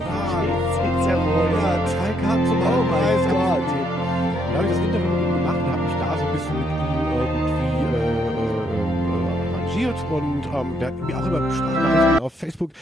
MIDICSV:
0, 0, Header, 1, 11, 480
1, 0, Start_track
1, 0, Tempo, 712589
1, 59, Time_signature, 3, 2, 24, 8
1, 4858, Tempo, 757576
1, 8010, End_track
2, 0, Start_track
2, 0, Title_t, "Flute section"
2, 0, Program_c, 0, 73
2, 7263, Note_on_c, 0, 88, 80
2, 8010, Note_off_c, 0, 88, 0
2, 8010, End_track
3, 0, Start_track
3, 0, Title_t, "Violin section"
3, 0, Program_c, 1, 48
3, 61, Note_on_c, 1, 77, 65
3, 995, Note_off_c, 1, 77, 0
3, 1015, Note_on_c, 1, 77, 67
3, 1481, Note_off_c, 1, 77, 0
3, 1502, Note_on_c, 1, 81, 60
3, 1972, Note_off_c, 1, 81, 0
3, 1980, Note_on_c, 1, 81, 60
3, 2445, Note_off_c, 1, 81, 0
3, 2460, Note_on_c, 1, 77, 69
3, 2922, Note_off_c, 1, 77, 0
3, 2930, Note_on_c, 1, 74, 66
3, 3163, Note_off_c, 1, 74, 0
3, 3168, Note_on_c, 1, 75, 59
3, 3400, Note_on_c, 1, 77, 58
3, 3406, Note_off_c, 1, 75, 0
3, 3869, Note_off_c, 1, 77, 0
3, 3877, Note_on_c, 1, 77, 59
3, 4356, Note_off_c, 1, 77, 0
3, 4367, Note_on_c, 1, 79, 54
3, 4855, Note_on_c, 1, 81, 51
3, 4858, Note_off_c, 1, 79, 0
3, 5091, Note_off_c, 1, 81, 0
3, 5092, Note_on_c, 1, 79, 56
3, 5811, Note_on_c, 1, 77, 41
3, 5814, Note_off_c, 1, 79, 0
3, 7110, Note_off_c, 1, 77, 0
3, 7726, Note_on_c, 1, 76, 92
3, 8010, Note_off_c, 1, 76, 0
3, 8010, End_track
4, 0, Start_track
4, 0, Title_t, "Violin section"
4, 0, Program_c, 2, 48
4, 65, Note_on_c, 2, 69, 57
4, 304, Note_off_c, 2, 69, 0
4, 304, Note_on_c, 2, 70, 67
4, 537, Note_on_c, 2, 72, 61
4, 542, Note_off_c, 2, 70, 0
4, 1008, Note_on_c, 2, 69, 52
4, 1011, Note_off_c, 2, 72, 0
4, 1469, Note_off_c, 2, 69, 0
4, 1477, Note_on_c, 2, 69, 63
4, 1722, Note_on_c, 2, 70, 72
4, 1724, Note_off_c, 2, 69, 0
4, 1968, Note_on_c, 2, 72, 64
4, 1971, Note_off_c, 2, 70, 0
4, 2204, Note_on_c, 2, 69, 72
4, 2211, Note_off_c, 2, 72, 0
4, 2429, Note_off_c, 2, 69, 0
4, 2437, Note_on_c, 2, 69, 54
4, 2911, Note_off_c, 2, 69, 0
4, 2920, Note_on_c, 2, 70, 56
4, 3401, Note_off_c, 2, 70, 0
4, 3406, Note_on_c, 2, 72, 51
4, 3885, Note_off_c, 2, 72, 0
4, 3888, Note_on_c, 2, 70, 57
4, 4124, Note_off_c, 2, 70, 0
4, 4126, Note_on_c, 2, 69, 57
4, 4364, Note_off_c, 2, 69, 0
4, 4370, Note_on_c, 2, 67, 53
4, 4849, Note_off_c, 2, 67, 0
4, 4855, Note_on_c, 2, 72, 47
4, 5326, Note_on_c, 2, 70, 40
4, 5328, Note_off_c, 2, 72, 0
4, 5812, Note_off_c, 2, 70, 0
4, 5814, Note_on_c, 2, 69, 39
4, 7136, Note_off_c, 2, 69, 0
4, 7729, Note_on_c, 2, 64, 73
4, 8010, Note_off_c, 2, 64, 0
4, 8010, End_track
5, 0, Start_track
5, 0, Title_t, "Harp"
5, 0, Program_c, 3, 46
5, 0, Note_on_c, 3, 51, 64
5, 0, Note_on_c, 3, 58, 48
5, 0, Note_on_c, 3, 63, 46
5, 0, Note_on_c, 3, 67, 47
5, 0, Note_on_c, 3, 70, 52
5, 0, Note_on_c, 3, 75, 52
5, 0, Note_on_c, 3, 79, 50
5, 0, Note_on_c, 3, 82, 56
5, 0, Note_on_c, 3, 86, 49
5, 58, Note_on_c, 3, 53, 64
5, 75, Note_off_c, 3, 51, 0
5, 76, Note_off_c, 3, 82, 0
5, 77, Note_off_c, 3, 79, 0
5, 77, Note_off_c, 3, 86, 0
5, 79, Note_off_c, 3, 70, 0
5, 79, Note_off_c, 3, 75, 0
5, 80, Note_off_c, 3, 58, 0
5, 80, Note_off_c, 3, 63, 0
5, 82, Note_off_c, 3, 67, 0
5, 182, Note_on_c, 3, 60, 53
5, 305, Note_on_c, 3, 72, 55
5, 426, Note_on_c, 3, 65, 50
5, 530, Note_off_c, 3, 72, 0
5, 538, Note_on_c, 3, 72, 65
5, 661, Note_on_c, 3, 84, 55
5, 783, Note_on_c, 3, 81, 59
5, 891, Note_off_c, 3, 72, 0
5, 899, Note_on_c, 3, 72, 58
5, 1125, Note_off_c, 3, 72, 0
5, 1133, Note_on_c, 3, 72, 56
5, 1239, Note_off_c, 3, 60, 0
5, 1247, Note_on_c, 3, 60, 47
5, 1482, Note_off_c, 3, 53, 0
5, 1490, Note_on_c, 3, 53, 69
5, 1607, Note_off_c, 3, 60, 0
5, 1615, Note_on_c, 3, 60, 54
5, 1727, Note_off_c, 3, 72, 0
5, 1735, Note_on_c, 3, 72, 55
5, 1857, Note_on_c, 3, 69, 54
5, 1971, Note_off_c, 3, 72, 0
5, 1980, Note_on_c, 3, 72, 56
5, 2090, Note_off_c, 3, 84, 0
5, 2098, Note_on_c, 3, 84, 53
5, 2205, Note_off_c, 3, 81, 0
5, 2213, Note_on_c, 3, 81, 56
5, 2326, Note_off_c, 3, 72, 0
5, 2334, Note_on_c, 3, 72, 55
5, 2446, Note_off_c, 3, 69, 0
5, 2454, Note_on_c, 3, 69, 50
5, 2566, Note_off_c, 3, 72, 0
5, 2574, Note_on_c, 3, 72, 48
5, 2684, Note_off_c, 3, 60, 0
5, 2692, Note_on_c, 3, 60, 49
5, 2811, Note_on_c, 3, 57, 46
5, 2920, Note_off_c, 3, 53, 0
5, 2928, Note_on_c, 3, 53, 72
5, 2946, Note_off_c, 3, 81, 0
5, 2948, Note_off_c, 3, 57, 0
5, 2948, Note_off_c, 3, 69, 0
5, 2950, Note_off_c, 3, 65, 0
5, 3042, Note_on_c, 3, 50, 48
5, 3157, Note_off_c, 3, 72, 0
5, 3165, Note_on_c, 3, 72, 51
5, 3289, Note_on_c, 3, 65, 52
5, 3406, Note_on_c, 3, 74, 54
5, 3516, Note_off_c, 3, 84, 0
5, 3524, Note_on_c, 3, 84, 45
5, 3644, Note_on_c, 3, 86, 51
5, 3757, Note_off_c, 3, 74, 0
5, 3765, Note_on_c, 3, 74, 49
5, 3998, Note_off_c, 3, 72, 0
5, 4006, Note_on_c, 3, 72, 47
5, 4127, Note_on_c, 3, 62, 42
5, 4246, Note_on_c, 3, 58, 40
5, 4367, Note_on_c, 3, 51, 59
5, 4386, Note_off_c, 3, 50, 0
5, 4388, Note_off_c, 3, 84, 0
5, 4389, Note_off_c, 3, 53, 0
5, 4389, Note_off_c, 3, 60, 0
5, 4389, Note_off_c, 3, 62, 0
5, 4389, Note_off_c, 3, 72, 0
5, 4389, Note_off_c, 3, 74, 0
5, 4491, Note_on_c, 3, 63, 47
5, 4613, Note_on_c, 3, 67, 45
5, 4739, Note_on_c, 3, 70, 39
5, 4862, Note_on_c, 3, 75, 48
5, 5094, Note_on_c, 3, 82, 48
5, 5204, Note_off_c, 3, 75, 0
5, 5211, Note_on_c, 3, 75, 41
5, 5326, Note_off_c, 3, 70, 0
5, 5334, Note_on_c, 3, 70, 39
5, 5442, Note_off_c, 3, 67, 0
5, 5450, Note_on_c, 3, 67, 36
5, 5563, Note_off_c, 3, 63, 0
5, 5571, Note_on_c, 3, 63, 33
5, 5684, Note_off_c, 3, 58, 0
5, 5691, Note_on_c, 3, 58, 28
5, 5814, Note_on_c, 3, 53, 44
5, 5833, Note_off_c, 3, 51, 0
5, 5833, Note_off_c, 3, 86, 0
5, 5834, Note_off_c, 3, 58, 0
5, 5834, Note_off_c, 3, 67, 0
5, 5834, Note_off_c, 3, 75, 0
5, 5834, Note_off_c, 3, 82, 0
5, 5835, Note_off_c, 3, 63, 0
5, 5835, Note_off_c, 3, 65, 0
5, 5836, Note_off_c, 3, 70, 0
5, 5939, Note_on_c, 3, 60, 35
5, 6062, Note_on_c, 3, 65, 32
5, 6184, Note_on_c, 3, 69, 36
5, 6306, Note_on_c, 3, 84, 40
5, 6426, Note_on_c, 3, 77, 30
5, 6545, Note_on_c, 3, 81, 34
5, 6777, Note_off_c, 3, 69, 0
5, 6784, Note_on_c, 3, 69, 36
5, 6900, Note_off_c, 3, 65, 0
5, 6907, Note_on_c, 3, 65, 32
5, 7018, Note_off_c, 3, 60, 0
5, 7026, Note_on_c, 3, 60, 30
5, 7150, Note_on_c, 3, 57, 28
5, 7266, Note_on_c, 3, 48, 74
5, 7283, Note_off_c, 3, 69, 0
5, 7284, Note_off_c, 3, 53, 0
5, 7284, Note_off_c, 3, 65, 0
5, 7285, Note_off_c, 3, 57, 0
5, 7285, Note_off_c, 3, 81, 0
5, 7286, Note_off_c, 3, 77, 0
5, 7489, Note_off_c, 3, 60, 0
5, 7497, Note_on_c, 3, 60, 53
5, 7736, Note_on_c, 3, 59, 55
5, 7969, Note_off_c, 3, 60, 0
5, 8010, Note_off_c, 3, 48, 0
5, 8010, Note_off_c, 3, 59, 0
5, 8010, Note_off_c, 3, 84, 0
5, 8010, End_track
6, 0, Start_track
6, 0, Title_t, "Oboe"
6, 0, Program_c, 4, 68
6, 7733, Note_on_c, 4, 67, 80
6, 8010, Note_off_c, 4, 67, 0
6, 8010, End_track
7, 0, Start_track
7, 0, Title_t, "Clarinet"
7, 0, Program_c, 5, 71
7, 7729, Note_on_c, 5, 64, 85
7, 8010, Note_off_c, 5, 64, 0
7, 8010, End_track
8, 0, Start_track
8, 0, Title_t, "Viola section"
8, 0, Program_c, 6, 48
8, 63, Note_on_c, 6, 62, 53
8, 542, Note_off_c, 6, 62, 0
8, 548, Note_on_c, 6, 60, 64
8, 778, Note_on_c, 6, 63, 74
8, 782, Note_off_c, 6, 60, 0
8, 1009, Note_on_c, 6, 62, 70
8, 1013, Note_off_c, 6, 63, 0
8, 1244, Note_on_c, 6, 60, 65
8, 1246, Note_off_c, 6, 62, 0
8, 1484, Note_off_c, 6, 60, 0
8, 1492, Note_on_c, 6, 60, 65
8, 2435, Note_off_c, 6, 60, 0
8, 2455, Note_on_c, 6, 62, 57
8, 2692, Note_off_c, 6, 62, 0
8, 2693, Note_on_c, 6, 60, 66
8, 2926, Note_off_c, 6, 60, 0
8, 2934, Note_on_c, 6, 60, 53
8, 3399, Note_off_c, 6, 60, 0
8, 3409, Note_on_c, 6, 62, 59
8, 3641, Note_off_c, 6, 62, 0
8, 3649, Note_on_c, 6, 62, 55
8, 4357, Note_off_c, 6, 62, 0
8, 4374, Note_on_c, 6, 63, 59
8, 5331, Note_on_c, 6, 58, 41
8, 5332, Note_off_c, 6, 63, 0
8, 5566, Note_off_c, 6, 58, 0
8, 5570, Note_on_c, 6, 60, 47
8, 5807, Note_off_c, 6, 60, 0
8, 5814, Note_on_c, 6, 60, 43
8, 7111, Note_off_c, 6, 60, 0
8, 7263, Note_on_c, 6, 55, 66
8, 7265, Note_on_c, 6, 60, 60
8, 8010, Note_off_c, 6, 55, 0
8, 8010, Note_off_c, 6, 60, 0
8, 8010, End_track
9, 0, Start_track
9, 0, Title_t, "French horn section"
9, 0, Program_c, 7, 60
9, 7255, Note_on_c, 7, 55, 70
9, 7260, Note_on_c, 7, 48, 71
9, 8010, Note_off_c, 7, 48, 0
9, 8010, Note_off_c, 7, 55, 0
9, 8010, End_track
10, 0, Start_track
10, 0, Title_t, "Cello section"
10, 0, Program_c, 8, 48
10, 62, Note_on_c, 8, 41, 80
10, 2903, Note_off_c, 8, 41, 0
10, 2928, Note_on_c, 8, 41, 71
10, 4342, Note_off_c, 8, 41, 0
10, 4372, Note_on_c, 8, 39, 63
10, 5790, Note_off_c, 8, 39, 0
10, 5813, Note_on_c, 8, 41, 54
10, 7111, Note_off_c, 8, 41, 0
10, 7733, Note_on_c, 8, 52, 82
10, 8010, Note_off_c, 8, 52, 0
10, 8010, End_track
11, 0, Start_track
11, 0, Title_t, "Double bass section"
11, 0, Program_c, 10, 48
11, 61, Note_on_c, 10, 29, 67
11, 2903, Note_off_c, 10, 29, 0
11, 2932, Note_on_c, 10, 29, 66
11, 4345, Note_off_c, 10, 29, 0
11, 4370, Note_on_c, 10, 39, 56
11, 5789, Note_off_c, 10, 39, 0
11, 5812, Note_on_c, 10, 29, 46
11, 7110, Note_off_c, 10, 29, 0
11, 7264, Note_on_c, 10, 36, 66
11, 8010, Note_off_c, 10, 36, 0
11, 8010, End_track
0, 0, End_of_file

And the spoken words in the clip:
Roger Cicero, Junge. Ja, zwei Karten zum Oh halben mein Preis Gott. abzugeben. Und da habe ich das Interview mit ihm gemacht und habe mich da so ein bisschen mit ihm irgendwie äh, äh, äh, arrangiert und ähm, der hat mir auch immer Sprachnachrichten auf Facebook.